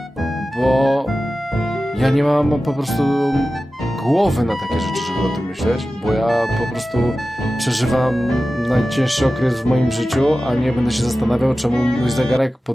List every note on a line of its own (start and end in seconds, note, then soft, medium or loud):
0.16 0.36 E2 medium
0.16 0.36 D3 medium
0.16 0.36 E3 medium
0.16 0.36 G#3 medium
0.16 0.36 B3 medium
0.16 0.36 E4 medium
0.16 0.49 G#5 medium
0.51 0.86 A5 medium
0.61 0.81 B1 medium
0.61 0.81 B2 medium
0.61 0.81 D3 medium
0.61 0.80 G#3 medium
0.61 0.81 B3 medium
0.61 0.81 E4 medium
0.85 0.95 G#5 medium
1.06 1.26 A1 medium
1.06 1.26 A2 medium
1.06 1.26 D3 medium
1.06 1.26 F3 medium
1.06 1.26 A3 medium
1.06 1.26 F4 medium
1.06 1.93 F5 medium
1.52 1.71 A1 medium
1.52 1.71 A2 medium
1.52 1.71 D3 medium
1.52 1.71 F3 medium
1.52 1.71 A3 medium
1.52 1.76 F4 medium
1.52 1.71 F4 medium
1.74 1.95 G4 medium
1.96 2.16 A1 medium
1.96 2.16 A2 medium
1.96 2.16 C#3 medium
1.96 2.16 E3 medium
1.96 2.16 A3 medium
1.96 2.17 E4 medium
1.96 2.17 A4 medium
2.21 2.52 C#4 medium
2.42 2.61 E1 medium
2.42 2.62 E1 medium
2.42 2.62 E2 medium
2.42 2.62 C#3 medium
2.42 2.62 E3 medium
2.42 2.62 A3 soft
2.42 2.62 E4 medium
2.65 2.76 E5 medium
2.87 3.07 A#1 medium
2.87 3.08 A#2 medium
2.87 3.07 D3 medium
2.87 3.07 F3 medium
2.87 3.08 A#3 medium
2.87 3.08 D4 medium
2.87 3.08 F4 medium
2.87 3.58 G5 medium
3.33 3.53 F1 medium
3.33 3.54 F2 medium
3.33 3.53 D3 medium
3.33 3.53 F3 medium
3.33 3.53 A#3 medium
3.33 3.54 A#3 soft
3.33 3.53 D4 medium
3.33 3.53 F4 medium
3.33 3.54 F4 medium
3.54 3.62 A5 medium
3.72 3.79 C6 medium
3.79 3.99 A#1 medium
3.79 3.98 A#2 medium
3.79 3.99 D3 medium
3.79 3.99 F3 medium
3.79 3.98 A#3 medium
3.79 3.98 D4 medium
3.79 3.98 F4 medium
3.79 3.99 F4 medium
3.79 4.21 A#5 medium
4.25 4.44 F1 medium
4.25 4.45 F1 medium
4.25 4.44 F2 medium
4.25 4.44 D3 medium
4.25 4.44 F3 medium
4.25 4.44 A#3 medium
4.25 4.44 A#3 soft
4.25 4.44 D4 medium
4.25 4.44 F4 medium
4.49 5.35 B5 medium
4.70 4.89 E2 medium
4.70 4.90 E2 medium
4.70 4.90 D3 medium
4.70 4.90 E3 medium
4.70 4.90 G#3 medium
4.70 4.90 B3 medium
4.70 4.90 D4 medium
4.70 4.90 E4 medium
4.93 5.39 G#4 medium
5.15 5.34 B1 medium
5.15 5.34 B2 medium
5.15 5.34 D3 medium
5.15 5.34 G#3 medium
5.15 5.35 G#3 medium
5.15 5.34 B3 medium
5.15 5.35 D4 medium
5.15 5.34 E4 medium
5.15 5.35 E4 medium
5.37 5.58 F#4 medium
5.59 5.79 E2 medium
5.59 5.79 D3 medium
5.59 5.79 E3 medium
5.59 5.79 G#3 medium
5.59 5.79 G#3 soft
5.59 5.79 B3 medium
5.59 5.79 D4 medium
5.59 5.79 E4 medium
5.59 5.91 G#4 medium
6.03 6.23 B1 medium
6.03 6.24 B1 medium
6.03 6.23 B2 medium
6.03 6.23 D3 medium
6.03 6.23 G#3 medium
6.03 6.24 G#3 medium
6.03 6.23 B3 soft
6.03 6.24 D4 medium
6.03 6.23 E4 medium
6.03 6.24 E4 medium
6.03 6.16 F#5 medium
6.29 6.70 A5 loud
6.49 6.68 A1 medium
6.49 6.69 A1 medium
6.49 6.68 A2 medium
6.49 6.68 C#3 medium
6.49 6.68 E3 medium
6.49 6.68 A3 medium
6.49 6.69 A3 medium
6.49 6.69 C#4 medium
6.49 6.69 E4 medium
6.49 6.70 E4 medium
6.74 7.15 E5 medium
6.94 7.13 E1 medium
6.94 7.13 E2 medium
6.94 7.13 C#3 medium
6.94 7.13 E3 medium
6.94 7.13 A3 medium
6.94 7.14 A3 medium
6.94 7.14 C#4 medium
6.94 7.14 E4 medium
7.18 7.80 A5 medium
7.38 7.57 A1 medium
7.38 7.58 A1 medium
7.38 7.58 A2 medium
7.38 7.57 C#3 medium
7.38 7.58 E3 medium
7.38 7.58 A3 medium
7.38 7.58 C#4 medium
7.38 7.57 E4 medium
7.38 7.59 E4 medium
7.82 8.02 E1 medium
7.82 8.03 E1 medium
7.82 8.02 E2 medium
7.82 8.02 C#3 medium
7.82 8.02 E3 medium
7.82 8.02 A3 medium
7.82 8.03 A3 medium
7.82 8.03 C#4 medium
7.82 8.02 E4 medium
7.82 8.03 E4 medium
7.86 8.31 C#5 medium
8.06 8.27 C2 medium
8.13 8.18 B1 soft
8.18 8.24 C2 medium
8.23 8.29 C#2 medium
8.28 8.47 D2 medium
8.28 8.48 D3 medium
8.28 8.47 F3 medium
8.28 8.47 A3 medium
8.28 8.48 A3 medium
8.28 8.47 D4 medium
8.28 8.47 F4 medium
8.28 8.48 F4 medium
8.28 9.62 D5 medium
8.72 8.92 A1 medium
8.72 8.93 A1 medium
8.72 8.93 A2 medium
8.72 8.93 D3 medium
8.72 8.92 F3 medium
8.72 8.93 A3 medium
8.72 8.93 D4 medium
8.72 8.93 F4 medium
9.18 9.38 D2 medium
9.18 9.38 D3 medium
9.18 9.38 F3 medium
9.18 9.38 A3 medium
9.18 9.39 D4 medium
9.18 9.38 F4 medium
9.18 9.39 F4 medium
9.64 9.84 A1 medium
9.64 9.85 A1 medium
9.64 9.85 A2 medium
9.64 9.85 D3 medium
9.64 9.85 F3 medium
9.64 9.85 A3 medium
9.64 9.85 D4 medium
9.64 10.14 E4 medium
9.64 9.85 F4 medium
10.10 11.85 D2 medium
10.10 11.85 D3 medium
10.10 11.85 F#3 soft
10.10 11.85 F#3 medium
10.10 11.86 A3 medium
10.10 11.85 D4 medium
10.10 10.61 D4 medium
10.10 11.86 E4 medium
10.14 11.86 E4 medium
10.60 10.83 B3 medium
10.82 11.03 A3 medium
11.04 11.46 A3 medium
11.71 11.96 C#4 medium
11.93 12.37 D2 medium
11.93 12.37 D3 medium
11.93 12.37 G3 soft
11.93 12.37 A3 medium
11.93 12.37 D4 loud
11.93 12.37 D4 medium
11.93 12.37 G4 medium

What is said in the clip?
bo ja nie mam po prostu głowy na takie rzeczy, żeby o tym myśleć, bo ja po prostu przeżywam najcięższy okres w moim życiu, a nie będę się zastanawiał, czemu mój zegarek po